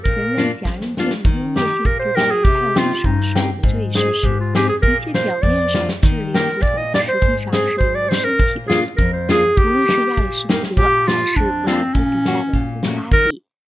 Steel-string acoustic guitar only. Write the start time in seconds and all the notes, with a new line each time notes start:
0.07 A#2
0.38 A#3 D4 F4
0.67 F2
0.99 A#3 D4 F4
1.25 D#3
1.57 A#3 D#4 G4
1.85 A#2
2.17 A#3 D#4 G4
2.46 C3
2.76 C4 D#4 G4
3.04 G2
3.35 C4 D#4 G4
3.63 G#2
3.94 C4 D#4 G#4
4.23 G#2
4.55 C4 D#4 G#4
4.83 A#2
5.14 A#3 D4 F4
5.43 F2
5.74 A#3 D4 F4
6.03 D#3
6.34 A#3 D#4 G4
6.61 A#2
6.94 A#3 D#4 G4
7.21 G#2
7.52 C4 D#4 G#4
7.79 G#2
8.11 C4 D#4 G#4
8.39 A#2
8.69 A#3 D4 F4
8.99 F2
9.29 A#3 D4 F4
9.56 D#3
9.90 A#3 D#4 G4
10.18 A#2
10.49 A#3 D#4 G4
10.77 A#2
11.08 A#3 D4 F4
11.37 F2
11.67 A#3 D4 F4
11.96 A#2
12.27 A#3 C#4 F#4
12.54 A#2
12.85 A#3 C#4 F#4
13.13 D#3